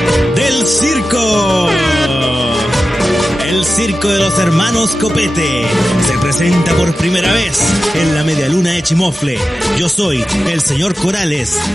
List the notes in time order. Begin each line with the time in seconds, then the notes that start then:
Already playing: A#1 D4 A#4
0.06 muted nylon-string guitar stroke, cowbell, long guiro, maracas
0.23 G#3 D4 F4 G#4
0.41 D#2 F3 G#3 D4 F4 A#4, cowbell, short guiro, maracas
0.59 G#3 D4 F4 D#5, cowbell, short guiro, maracas
0.77 D#3 G3 D4 G4 D5, cowbell, long guiro, maracas
0.95 maracas
1.13 G4 D#5, cowbell, short guiro, maracas
1.31 A#1 D4 D5, short guiro, maracas
1.49 muted nylon-string guitar stroke, cowbell, long guiro, maracas
1.67 G#3 D4 F4, maracas
1.85 D#2 F3 G#3 D4 F4, cowbell, short guiro, maracas
2.03 G#3 D4 F4 D#5, cowbell, short guiro, maracas
2.20 D#3 G3 D4 G4 D#5, cowbell, long guiro, claves, maracas
2.39 A#4 D5, cowbell, maracas
2.57 C5, cowbell, short guiro, maracas
2.75 A#1 D4 A#4, cowbell, short guiro, maracas
2.93 muted nylon-string guitar stroke, cowbell, long guiro, claves, maracas
3.10 G#3 D4 F4 G#4
3.28 D#2 F3 G#3 D4 F4 A#4, cowbell, short guiro, maracas
3.47 G#3 D4 F4 C5 D#5, cowbell, short guiro, maracas
3.64 D#3 G3 D4 G4 D5, cowbell, long guiro, claves, maracas
3.83 maracas
4.01 G4 D#5, cowbell, short guiro, maracas
4.19 A#1 D4 D5, short guiro, claves, maracas
4.37 muted nylon-string guitar stroke, cowbell, long guiro, maracas
4.55 G#3 D4 F4
4.72 D#2 F3 G#3 D4 F4, cowbell, short guiro, claves, maracas
4.90 G#3 D4 F4 D#5, cowbell, short guiro, maracas
5.08 D#3 G3 D4 G4 D#5, cowbell, long guiro, claves, maracas
5.26 A#4 D5, cowbell
5.45 cowbell, short guiro, maracas
5.62 A#1 D4 A#4, cowbell, short guiro, maracas
5.80 C5, muted nylon-string guitar stroke, cowbell, long guiro, claves, maracas
5.98 G#3 D4 F4 G#4 D5, maracas
6.15 D#2 F3 G#3 D4 F4, cowbell, short guiro, maracas
6.34 G#3 D4 F4 A#4 D#5, cowbell, short guiro, maracas
6.51 D#2 A#3 D4 D#4 G4 A#4 D5 D#5, cowbell, long guiro, claves, maracas
6.69 D#2 A#3 D4 D#4 G4 A#4 D5 D#5, cowbell, long guiro, claves, maracas
7.23 A#1 A#3 D4 F4 G#4 A#4 D5 F5, cowbell, long guiro, claves, maracas
7.60 A#1 A#3 D4 F4 G#4 A#4 D5 F5, cowbell, long guiro, claves, maracas
7.95 D#2 D#3 G3 D4 D#4 G4 A#4 D5 D#5, low bongo, long guiro, claves, maracas